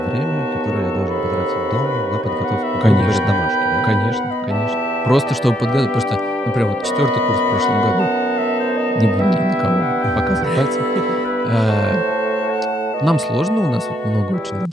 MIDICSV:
0, 0, Header, 1, 6, 480
1, 0, Start_track
1, 0, Tempo, 773196
1, 1390, Tempo, 750000
1, 1391, Time_signature, 6, 3, 24, 8
1, 2830, Tempo, 781250
1, 5710, Tempo, 828729
1, 7630, Tempo, 882353
1, 8110, Tempo, 949367
1, 8757, End_track
2, 0, Start_track
2, 0, Title_t, "Flute"
2, 0, Program_c, 0, 73
2, 0, Note_on_c, 0, 81, 60
2, 665, Note_off_c, 0, 81, 0
2, 669, Note_on_c, 0, 83, 66
2, 1376, Note_off_c, 0, 83, 0
2, 1390, Note_on_c, 0, 83, 73
2, 2805, Note_off_c, 0, 83, 0
2, 2834, Note_on_c, 0, 81, 72
2, 3372, Note_off_c, 0, 81, 0
2, 3547, Note_on_c, 0, 79, 72
2, 4240, Note_off_c, 0, 79, 0
2, 4272, Note_on_c, 0, 83, 85
2, 4983, Note_on_c, 0, 81, 72
2, 4992, Note_off_c, 0, 83, 0
2, 5709, Note_off_c, 0, 81, 0
2, 5712, Note_on_c, 0, 79, 74
2, 6422, Note_off_c, 0, 79, 0
2, 6440, Note_on_c, 0, 83, 77
2, 7129, Note_off_c, 0, 83, 0
2, 7149, Note_on_c, 0, 81, 74
2, 8401, Note_off_c, 0, 81, 0
2, 8589, Note_on_c, 0, 79, 43
2, 8757, Note_off_c, 0, 79, 0
2, 8757, End_track
3, 0, Start_track
3, 0, Title_t, "Clarinet"
3, 0, Program_c, 1, 71
3, 0, Note_on_c, 1, 71, 72
3, 437, Note_on_c, 1, 69, 68
3, 446, Note_off_c, 1, 71, 0
3, 662, Note_off_c, 1, 69, 0
3, 666, Note_on_c, 1, 69, 89
3, 1148, Note_on_c, 1, 71, 71
3, 1157, Note_off_c, 1, 69, 0
3, 1392, Note_on_c, 1, 75, 84
3, 1401, Note_off_c, 1, 71, 0
3, 1518, Note_on_c, 1, 78, 80
3, 1528, Note_off_c, 1, 75, 0
3, 1641, Note_on_c, 1, 76, 84
3, 1651, Note_off_c, 1, 78, 0
3, 1767, Note_on_c, 1, 78, 85
3, 1777, Note_off_c, 1, 76, 0
3, 1878, Note_on_c, 1, 79, 102
3, 1888, Note_off_c, 1, 78, 0
3, 2591, Note_on_c, 1, 78, 78
3, 2600, Note_off_c, 1, 79, 0
3, 2715, Note_on_c, 1, 75, 76
3, 2724, Note_off_c, 1, 78, 0
3, 2833, Note_on_c, 1, 76, 92
3, 2842, Note_off_c, 1, 75, 0
3, 3311, Note_on_c, 1, 74, 83
3, 3321, Note_off_c, 1, 76, 0
3, 3544, Note_on_c, 1, 76, 82
3, 3553, Note_off_c, 1, 74, 0
3, 3781, Note_off_c, 1, 76, 0
3, 4265, Note_on_c, 1, 75, 105
3, 4749, Note_on_c, 1, 78, 100
3, 4758, Note_off_c, 1, 75, 0
3, 5223, Note_on_c, 1, 76, 95
3, 5232, Note_off_c, 1, 78, 0
3, 5343, Note_off_c, 1, 76, 0
3, 5353, Note_on_c, 1, 72, 84
3, 5463, Note_on_c, 1, 75, 96
3, 5473, Note_off_c, 1, 72, 0
3, 5715, Note_on_c, 1, 76, 101
3, 5724, Note_off_c, 1, 75, 0
3, 6083, Note_on_c, 1, 78, 90
3, 6091, Note_off_c, 1, 76, 0
3, 6204, Note_on_c, 1, 79, 93
3, 6213, Note_off_c, 1, 78, 0
3, 6444, Note_on_c, 1, 69, 98
3, 6452, Note_off_c, 1, 79, 0
3, 6911, Note_on_c, 1, 71, 77
3, 6920, Note_off_c, 1, 69, 0
3, 7141, Note_off_c, 1, 71, 0
3, 7145, Note_on_c, 1, 72, 90
3, 7637, Note_on_c, 1, 78, 79
3, 7645, Note_off_c, 1, 72, 0
3, 7874, Note_on_c, 1, 75, 73
3, 7882, Note_off_c, 1, 78, 0
3, 8262, Note_off_c, 1, 75, 0
3, 8348, Note_on_c, 1, 66, 58
3, 8593, Note_on_c, 1, 67, 60
3, 8601, Note_off_c, 1, 66, 0
3, 8757, Note_off_c, 1, 67, 0
3, 8757, End_track
4, 0, Start_track
4, 0, Title_t, "Oboe"
4, 0, Program_c, 2, 68
4, 0, Note_on_c, 2, 66, 60
4, 658, Note_off_c, 2, 66, 0
4, 683, Note_on_c, 2, 66, 55
4, 1383, Note_off_c, 2, 66, 0
4, 1404, Note_on_c, 2, 66, 56
4, 2119, Note_on_c, 2, 71, 58
4, 2128, Note_off_c, 2, 66, 0
4, 2668, Note_off_c, 2, 71, 0
4, 2840, Note_on_c, 2, 67, 68
4, 4277, Note_on_c, 2, 66, 65
4, 4286, Note_off_c, 2, 67, 0
4, 4987, Note_off_c, 2, 66, 0
4, 4990, Note_on_c, 2, 63, 62
4, 5727, Note_on_c, 2, 64, 69
4, 5736, Note_off_c, 2, 63, 0
4, 6433, Note_off_c, 2, 64, 0
4, 6436, Note_on_c, 2, 64, 61
4, 7127, Note_off_c, 2, 64, 0
4, 7153, Note_on_c, 2, 66, 60
4, 7785, Note_off_c, 2, 66, 0
4, 7878, Note_on_c, 2, 66, 49
4, 8575, Note_off_c, 2, 66, 0
4, 8594, Note_on_c, 2, 64, 42
4, 8757, Note_off_c, 2, 64, 0
4, 8757, End_track
5, 0, Start_track
5, 0, Title_t, "French horn"
5, 0, Program_c, 3, 60
5, 0, Note_on_c, 3, 59, 59
5, 669, Note_off_c, 3, 59, 0
5, 671, Note_on_c, 3, 60, 57
5, 1377, Note_off_c, 3, 60, 0
5, 1400, Note_on_c, 3, 59, 58
5, 2101, Note_off_c, 3, 59, 0
5, 2111, Note_on_c, 3, 59, 60
5, 3357, Note_off_c, 3, 59, 0
5, 3548, Note_on_c, 3, 59, 64
5, 3767, Note_off_c, 3, 59, 0
5, 3788, Note_on_c, 3, 62, 71
5, 4025, Note_on_c, 3, 60, 66
5, 4034, Note_off_c, 3, 62, 0
5, 4269, Note_on_c, 3, 59, 69
5, 4278, Note_off_c, 3, 60, 0
5, 6434, Note_off_c, 3, 59, 0
5, 6438, Note_on_c, 3, 59, 63
5, 7128, Note_off_c, 3, 59, 0
5, 7143, Note_on_c, 3, 57, 61
5, 7849, Note_off_c, 3, 57, 0
5, 7875, Note_on_c, 3, 57, 51
5, 8499, Note_off_c, 3, 57, 0
5, 8585, Note_on_c, 3, 55, 46
5, 8757, Note_off_c, 3, 55, 0
5, 8757, End_track
6, 0, Start_track
6, 0, Title_t, "Bassoon"
6, 0, Program_c, 4, 70
6, 0, Note_on_c, 4, 39, 62
6, 1389, Note_off_c, 4, 39, 0
6, 1392, Note_on_c, 4, 39, 61
6, 2640, Note_off_c, 4, 39, 0
6, 2835, Note_on_c, 4, 40, 64
6, 3521, Note_off_c, 4, 40, 0
6, 3544, Note_on_c, 4, 43, 64
6, 4249, Note_off_c, 4, 43, 0
6, 4265, Note_on_c, 4, 42, 71
6, 5688, Note_off_c, 4, 42, 0
6, 5716, Note_on_c, 4, 43, 68
6, 7047, Note_off_c, 4, 43, 0
6, 7146, Note_on_c, 4, 45, 66
6, 7870, Note_on_c, 4, 47, 59
6, 7878, Note_off_c, 4, 45, 0
6, 8586, Note_on_c, 4, 40, 46
6, 8593, Note_off_c, 4, 47, 0
6, 8757, Note_off_c, 4, 40, 0
6, 8757, End_track
0, 0, End_of_file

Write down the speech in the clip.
время, которое я должен потратить дома на подготовку, конечно, говоря, домашки, да? Конечно, конечно. Просто чтобы подготовить. Потому что, например, вот четвертый курс в прошлом году, не буду ни на кого показывать пальцем, а, нам сложно, у нас вот много очень нам